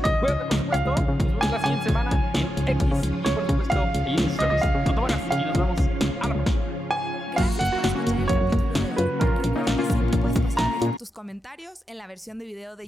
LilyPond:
<<
  \new Staff \with { instrumentName = "Grand piano" } { \time 4/4 \key des \mixolydian \tempo 4 = 131 ees''4 r8 f''4. aes''8 aes''8~ | aes''2~ aes''8 r8 des''4 | f''4. ees''16 ees''16 f''4. f''8~ | f''2. aes''4 |
f''8 ges''4. des''4. ces''8 | bes'4. r4. bes''4 | }
  \new Staff \with { instrumentName = "Synth keys" } { \time 4/4 \key des \mixolydian r1 | r1 | r1 | r1 |
<bes f' ges'>8 r16 <bes f' ges'>16 r16 <bes des' ges'>4 r4. r16 | <bes des' f'>8 r16 <bes des' ees'>16 r16 <bes des' f'>4 r4. r16 | }
  \new Staff \with { instrumentName = "Synth arpeggio sound" } { \time 4/4 \key des \mixolydian r1 | r1 | r1 | r1 |
ges8 r8 ges'8 bes8 ges8 bes8 r8 f'8 | f8 r8 f''8 bes8 f8 bes8 r8 f'8 | }
  \new Staff \with { instrumentName = "String machine" } { \clef bass \time 4/4 \key des \mixolydian <aes, des f des' f'>1~ | <aes, des f des' f'>1~ | <aes, des f des' f'>1~ | <aes, des f des' f'>1 |
<des ges bes ges'>1 | <bes, des' f'>1 | }
  \new Staff \with { instrumentName = "FM bass" } { \clef bass \time 4/4 \key des \mixolydian des,16 r16 des,16 r16 des,16 r16 des,16 des,16 des,16 des16 des,16 r16 des,16 r16 des16 r16 | des,16 r16 des,16 r16 des,16 r16 des,16 des,16 des,16 des16 des,16 r16 des,16 r16 des16 r16 | des,16 r16 des,16 r16 des,16 r16 des,16 des,16 des,16 des16 des,16 r16 des,16 r16 des16 r16 | des,16 r16 des,16 r16 des,16 r16 des,16 des,16 r2 |
ges,,16 r16 ges,,16 r16 ges,,16 r16 ges,,16 ges,,16 ges,,16 ges,16 ges,,16 r16 ges,,16 r16 ges,16 r16 | bes,,16 r16 bes,,16 r16 bes,,16 r16 bes,,16 bes,,16 bes,,16 bes,16 bes,,16 r16 bes,,16 r16 bes,16 r16 | }
  \new DrumStaff \with { instrumentName = "Drums" } \drummode { \time 4/4 <hh bd>8 hh8 <hh sn>8 hh8 <hh bd>8 <hh bd>8 <hh sn>8 hh8 | <hh bd>8 <hh bd>8 <hh sn>8 hh8 <hh bd>8 hh8 <hh sn>8 <hh bd>8 | <hh bd>8 hh8 <hh sn>8 hh8 <hh bd>8 <hh bd>8 <hh sn>8 hh8 | <hh bd>8 <hh bd>8 <hh sn>8 hh8 <bd sn>4 r4 |
<cymc hh bd>8 hh8 <hh sn>8 hh8 <hh bd>8 <hh bd>8 <hh sn>8 hh8 | <hh bd>8 hh8 <hh sn>8 <hh bd>8 <hh bd>8 <hh bd>8 <hh sn>8 hh8 | }
>>